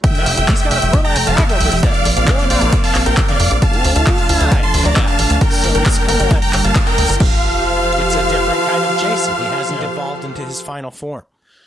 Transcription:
0.04 string section F3 G3 A3, supersaw synth E5 G5, kick, closed hi-hat
0.15 closed hi-hat
0.26 analog synth bass F1, open hi-hat
0.37 analog synth bass F1, supersaw synth E5 G5, closed hi-hat
0.49 kick, clap, closed hi-hat
0.60 closed hi-hat
0.71 analog synth bass F1, supersaw synth E5 G5, open hi-hat
0.82 analog synth bass F1, closed hi-hat
0.93 kick, closed hi-hat
1.04 supersaw synth G5 A#5
1.16 analog synth bass F1, open hi-hat
1.27 analog synth bass F1, supersaw synth F5 A5, closed hi-hat
1.38 kick, clap, closed hi-hat
1.49 supersaw synth E5 G5, closed hi-hat
1.61 analog synth bass C2, open hi-hat
1.72 analog synth bass F1, closed hi-hat
1.83 string section A#3 C4, supersaw synth D5 F5, kick, closed hi-hat
1.94 closed hi-hat
2.05 analog synth bass A#1, open hi-hat
2.16 analog synth bass A#1, supersaw synth D5 F5, closed hi-hat
2.28 kick, clap, closed hi-hat
2.39 closed hi-hat
2.50 analog synth bass A#1, supersaw synth D5 F5, open hi-hat
2.61 analog synth bass A#1, closed hi-hat
2.73 kick, closed hi-hat
2.84 supersaw synth F5 A5, open hi-hat
2.95 analog synth bass A#1, clap, open hi-hat
3.06 analog synth bass A#1, supersaw synth A#4 G5, closed hi-hat
3.17 kick, clap, closed hi-hat
3.28 supersaw synth D5 F5, closed hi-hat
3.40 analog synth bass F2, open hi-hat
3.51 analog synth bass A#1, closed hi-hat
3.62 string section F3 A3 D4, supersaw synth F5 A5, kick, closed hi-hat
3.73 closed hi-hat
3.85 analog synth bass D2, open hi-hat
3.96 analog synth bass D2, supersaw synth F5 A5, closed hi-hat
4.07 kick, clap, closed hi-hat
4.18 closed hi-hat
4.29 analog synth bass D2, supersaw synth F5 A5, open hi-hat
4.40 analog synth bass D2, closed hi-hat
4.52 kick, closed hi-hat
4.63 supersaw synth A5 C6
4.74 analog synth bass D2, open hi-hat
4.85 analog synth bass D2, supersaw synth D5 A#5, closed hi-hat
4.96 kick, clap, closed hi-hat
5.08 supersaw synth F5 A5, closed hi-hat
5.19 analog synth bass A1, open hi-hat
5.30 analog synth bass D2, closed hi-hat
5.41 string section G3 A#3, supersaw synth A#4 G5, kick, closed hi-hat
5.52 closed hi-hat
5.64 analog synth bass G1, open hi-hat
5.75 analog synth bass G1, supersaw synth A#4 G5, closed hi-hat
5.86 kick, clap, closed hi-hat
5.97 closed hi-hat
6.08 analog synth bass G1, supersaw synth A#4 G5, open hi-hat
6.20 analog synth bass G1, closed hi-hat
6.31 kick, closed hi-hat
6.42 supersaw synth G5 A#5, open hi-hat
6.53 analog synth bass G1, clap, open hi-hat
6.64 analog synth bass G1, supersaw synth F5 A5, closed hi-hat
6.76 kick, clap, closed hi-hat
6.87 supersaw synth A#4 G5, closed hi-hat
6.98 analog synth bass D2, open hi-hat
7.09 analog synth bass G1, closed hi-hat
7.20 analog synth bass F1, string section F3 F4 G4 A4 C5, supersaw synth F5, kick, crash

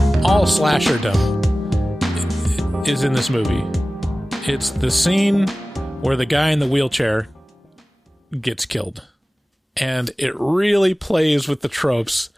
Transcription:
Already playing: analog synth pad D#3 G#3 F4
0.00 tine electric piano G#4 F5
0.14 slap bass D#2, tine electric piano G4 D#5, floor tom
0.27 slap bass F2, analog synth pad D#3 G#3 G4, tine electric piano F3 G#3 D#4 G4, kick, closed hi-hat, muted conga
0.42 tine electric piano F3 G#3 D#4 G4
0.56 closed hi-hat, muted conga
0.72 slap bass F3
0.86 snare, clap, closed hi-hat, high conga
1.14 slap bass G#2, tine electric piano F3 G#3 D#4 G4, kick, closed hi-hat
1.43 kick, closed hi-hat, muted conga
1.72 slap bass G#2, kick, closed hi-hat
2.01 slap bass F2, snare, clap, closed hi-hat, high conga
2.30 slap bass D#2, open hi-hat, high conga
2.45 kick, high conga
2.58 slap bass F2, tine electric piano F3 G#3 D#4 G4, kick, closed hi-hat, muted conga
2.73 tine electric piano F3 G#3 D#4 G4
2.87 closed hi-hat, muted conga
3.03 slap bass F3
3.16 snare, clap, closed hi-hat, high conga
3.44 slap bass F2, tine electric piano F3 G#3 D#4 G4, kick, closed hi-hat, low conga
3.74 kick, closed hi-hat, muted conga
4.03 slap bass G#1, kick, closed hi-hat
4.31 snare, clap, closed hi-hat, high conga
4.47 slap bass C2
4.60 slap bass C2, open hi-hat, high conga
4.76 slap bass C#2, kick, high conga
4.89 slap bass D#2, analog synth pad C#3 G3 F4, tine electric piano F3 C#4 D#4 G4, kick, closed hi-hat, muted conga
5.04 tine electric piano F3 C#4 D#4 G4
5.18 closed hi-hat, muted conga
5.34 slap bass D#3
5.47 snare, clap, closed hi-hat, high conga
5.75 slap bass D#2, tine electric piano F3 C#4 D#4 G4, kick, closed hi-hat
6.05 kick, closed hi-hat, muted conga
6.33 slap bass D#2, kick, closed hi-hat
6.62 slap bass C#2, snare, clap, closed hi-hat, high conga
6.91 slap bass C#2, open hi-hat, high conga
7.06 kick, high conga
7.20 slap bass D#2, tine electric piano F3 C#4 D#4 F4, kick, closed hi-hat, muted conga
7.35 tine electric piano F3 C#4 D#4 G4
7.48 closed hi-hat, muted conga
7.64 slap bass D#3
7.78 snare, clap, closed hi-hat, high conga
8.06 slap bass F2, tine electric piano F3 C#4 D#4 G4, kick, closed hi-hat, low conga
8.35 slap bass A#1, kick, snare, closed hi-hat
8.64 slap bass C#2, snare, closed hi-hat
8.80 slap bass A#1, snare
8.93 slap bass A#1, snare, closed hi-hat, high conga
9.21 slap bass C2, snare, open hi-hat, high conga
9.37 slap bass C#2, snare, high conga

